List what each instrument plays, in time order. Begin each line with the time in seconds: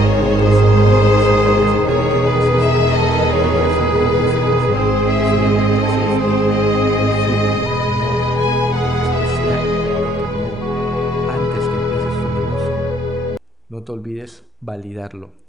Already playing: double bass section G#1, cello section G#2, viola section D#3 G#4, cor anglais D#4, violin section C5
0.05 violin section C#5
0.42 cor anglais G#4, violin section C5
1.85 double bass section E1, cello section E2, viola section G#4, cor anglais G#4, violin section B4 C#5
2.25 violin section B4
2.60 violin section E5
2.93 cor anglais A4, violin section D#5
3.30 cor anglais G#4, violin section C#5
3.66 violin section B4
4.39 cor anglais G#4
4.73 double bass section G#1, cello section G#2, viola section C4, cor anglais G#4, violin section C5
5.08 violin section E5
5.45 violin section D#5
5.82 cor anglais A4
6.17 cor anglais G#4, violin section C5
6.54 violin section D#5
7.30 cor anglais G#4
7.64 double bass section E1, cello section E2, viola section G#3 G#4, violin section B4, cor anglais B4
8.38 violin section G#5
8.75 cor anglais G#4, violin section F#5
9.12 cor anglais G#4, violin section E5
9.50 violin section D#5
9.86 violin section C#5
10.21 violin section B4
10.60 double bass section E1, cello section E2, viola section G#3 G#4, cor anglais F#4, violin section B4
11.37 cor anglais E4, clarinet B4
12.52 clarinet C#5
12.91 clarinet B4